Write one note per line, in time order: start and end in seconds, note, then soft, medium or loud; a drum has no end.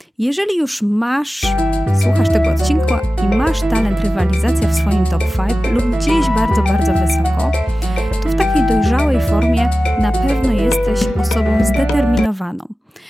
1.43 1.84 G1 medium
1.43 1.55 G3 medium
1.43 1.55 G4 medium
1.43 1.55 B4 medium
1.43 1.98 G5 loud
1.43 claves medium
1.43 maracas medium
1.57 1.81 E3 medium
1.57 1.82 E4 medium
1.57 1.82 E5 medium
1.57 maracas medium
1.73 maracas medium
1.86 2.27 G2 medium
1.86 2.10 G3 medium
1.86 2.11 G4 medium
1.86 2.11 B4 medium
1.86 maracas soft
2.01 2.56 E5 medium
2.01 claves medium
2.01 maracas medium
2.15 2.27 E3 medium
2.15 2.28 E4 medium
2.15 2.28 E5 medium
2.15 maracas medium
2.30 2.97 D2 loud
2.30 2.54 E3 medium
2.30 2.55 E4 medium
2.30 2.55 E5 medium
2.30 maracas medium
2.44 claves medium
2.44 maracas soft
2.59 2.83 F#3 medium
2.59 2.84 F#4 medium
2.59 2.67 D5 medium
2.59 2.84 F#5 medium
2.59 maracas medium
2.77 3.03 C5 medium
2.87 3.12 A3 medium
2.87 3.12 A4 medium
2.87 3.12 C5 medium
2.87 claves medium
2.87 maracas medium
3.03 3.44 A1 medium
3.03 maracas soft
3.18 3.30 F#3 medium
3.18 3.30 F#4 medium
3.18 3.29 F#5 medium
3.18 maracas medium
3.31 3.44 A3 medium
3.31 3.44 A4 medium
3.31 3.44 C5 medium
3.31 claves medium
3.47 4.14 G1 loud
3.47 3.58 A3 medium
3.47 3.59 A4 medium
3.47 3.59 C5 medium
3.47 maracas medium
3.61 3.73 E3 medium
3.61 3.74 E4 medium
3.61 3.74 E5 medium
3.61 maracas soft
3.75 3.88 G3 medium
3.75 3.88 G4 medium
3.75 3.88 B4 medium
3.75 claves medium
3.75 maracas medium
3.90 4.14 E3 medium
3.90 4.14 E4 medium
3.90 4.14 E5 medium
4.04 maracas medium
4.19 4.60 D2 loud
4.19 4.43 G3 medium
4.19 4.43 G4 medium
4.19 4.43 B4 medium
4.19 maracas soft
4.33 claves medium
4.33 maracas medium
4.47 4.59 E3 medium
4.47 4.60 E4 medium
4.47 4.60 E5 medium
4.47 maracas medium
4.62 5.30 D2 medium
4.62 4.87 E3 medium
4.62 4.87 E4 medium
4.62 4.87 E5 medium
4.62 maracas medium
4.76 claves medium
4.76 maracas soft
4.91 5.15 F#3 medium
4.91 5.15 F#4 medium
4.91 5.15 F#5 medium
4.91 maracas medium
5.05 maracas medium
5.20 5.44 A3 medium
5.20 5.45 A4 medium
5.20 5.45 C5 medium
5.20 claves medium
5.20 maracas medium
5.34 5.75 A1 loud
5.34 maracas soft
5.48 5.61 F#3 medium
5.48 5.61 F#4 medium
5.48 5.62 F#5 medium
5.48 maracas medium
5.63 5.76 A3 medium
5.63 5.76 A4 medium
5.63 5.76 C5 medium
5.63 claves medium
5.63 maracas medium
5.78 6.46 G1 medium
5.78 5.90 A3 medium
5.78 5.90 A4 medium
5.78 5.91 C5 medium
5.78 maracas medium
5.92 6.05 E3 medium
5.92 6.05 E4 medium
5.92 6.05 E5 medium
5.92 maracas soft
6.07 6.20 G3 medium
6.07 6.20 G4 medium
6.07 6.20 B4 medium
6.07 6.67 B5 loud
6.07 claves medium
6.07 maracas medium
6.21 6.46 E3 medium
6.21 6.46 E4 medium
6.21 6.46 E5 medium
6.37 maracas medium
6.51 6.92 D2 medium
6.51 6.75 G3 medium
6.51 6.75 G4 medium
6.51 6.75 B4 medium
6.51 maracas soft
6.65 7.23 G5 medium
6.65 claves medium
6.65 maracas medium
6.80 6.92 E3 medium
6.80 6.92 E4 medium
6.80 6.93 E5 medium
6.80 maracas medium
6.95 7.62 D2 medium
6.95 7.19 E3 medium
6.95 7.19 E4 medium
6.95 7.19 E5 medium
6.95 maracas medium
7.10 claves medium
7.10 maracas soft
7.23 7.48 F#3 medium
7.23 7.48 F#4 medium
7.23 7.29 F#5 medium
7.23 7.48 F#5 medium
7.23 maracas medium
7.38 7.65 E5 medium
7.38 maracas medium
7.53 7.77 A3 medium
7.53 7.78 A4 medium
7.53 7.77 C5 medium
7.53 claves medium
7.53 maracas medium
7.67 8.08 A1 medium
7.67 maracas soft
7.82 7.94 F#3 medium
7.82 7.94 F#4 medium
7.82 7.94 F#5 medium
7.82 maracas medium
7.96 8.09 A3 medium
7.96 8.09 A4 medium
7.96 8.09 C5 medium
7.96 claves medium
7.96 maracas medium
8.11 8.78 G1 loud
8.11 8.23 A3 medium
8.11 8.23 A4 medium
8.11 8.23 C5 medium
8.11 maracas medium
8.26 8.38 E3 medium
8.26 8.38 E4 medium
8.26 8.38 E5 medium
8.26 maracas soft
8.39 8.52 G3 medium
8.39 8.52 G4 medium
8.39 8.52 B4 medium
8.39 8.94 G5 loud
8.39 claves medium
8.39 maracas medium
8.55 8.79 E3 medium
8.55 8.79 E4 medium
8.55 8.79 E5 medium
8.55 maracas medium
8.71 maracas medium
8.84 9.24 D2 medium
8.84 9.09 G3 medium
8.84 9.09 G4 medium
8.84 9.09 B4 medium
8.84 maracas soft
8.99 9.05 E5 medium
8.99 claves medium
8.99 maracas medium
9.13 9.25 E3 medium
9.13 9.25 E4 medium
9.13 9.40 D5 medium
9.13 9.26 E5 medium
9.27 9.94 D2 loud
9.27 9.51 E3 medium
9.27 9.52 E4 medium
9.27 9.52 E5 medium
9.27 maracas medium
9.42 9.56 E5 medium
9.42 claves medium
9.42 maracas soft
9.57 9.81 F#3 medium
9.57 9.81 F#4 medium
9.57 10.40 F#5 medium
9.57 9.81 F#5 medium
9.57 maracas medium
9.72 maracas medium
9.85 10.09 A3 medium
9.85 10.09 A4 medium
9.85 10.10 C5 medium
9.85 claves medium
9.85 maracas medium
9.99 10.40 A1 loud
9.99 maracas soft
10.13 10.26 F#3 medium
10.13 10.26 F#4 medium
10.13 10.26 F#5 medium
10.13 maracas medium
10.28 10.41 A3 medium
10.28 10.41 A4 medium
10.28 10.42 C5 medium
10.28 claves medium
10.28 maracas medium
10.43 11.10 G1 loud
10.43 10.56 A3 medium
10.43 10.56 A4 medium
10.43 10.56 C5 medium
10.43 maracas medium
10.53 10.61 C5 medium
10.58 10.70 E3 medium
10.58 10.70 E4 medium
10.58 11.17 B4 medium
10.58 10.70 E5 medium
10.58 maracas soft
10.72 high bongo medium
10.72 high conga soft
10.72 claves medium
10.87 11.11 G3 medium
10.87 11.11 G4 medium
10.87 11.12 B4 medium
10.87 high bongo soft
10.87 high conga soft
11.01 high bongo medium
11.01 high conga medium
11.15 11.56 D2 loud
11.15 11.40 G3 medium
11.15 11.40 G4 medium
11.15 11.41 B4 medium
11.15 11.24 F#5 medium
11.15 high bongo soft
11.31 11.85 E5 medium
11.31 high bongo medium
11.31 high conga soft
11.31 claves medium
11.45 11.69 G3 medium
11.45 11.69 G4 medium
11.45 11.69 B4 medium
11.45 high conga soft
11.59 12.26 B1 loud
11.59 high bongo soft
11.59 low bongo medium
11.59 high conga medium
11.74 11.87 D3 medium
11.74 11.87 D4 medium
11.74 11.87 D5 medium
11.74 high bongo soft
11.74 claves medium
11.89 12.13 D3 medium
11.89 12.13 D4 medium
11.89 12.13 D5 medium
11.89 12.21 D5 medium
11.89 high bongo medium
11.89 high conga soft
12.03 high bongo soft
12.03 high conga soft
12.17 12.26 F#3 medium
12.17 12.26 F#4 medium
12.17 12.26 A4 medium
12.17 12.26 C#5 medium
12.17 high bongo medium
12.17 high conga medium
12.17 claves medium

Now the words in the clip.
jeżeli już masz słuchasz tego odcinku i masz talent rywalizacja w swoim top 5 lub gdzieś bardzo, bardzo wysoko, to w takiej dojrzałej formie na pewno jesteś osobą zdeterminowaną.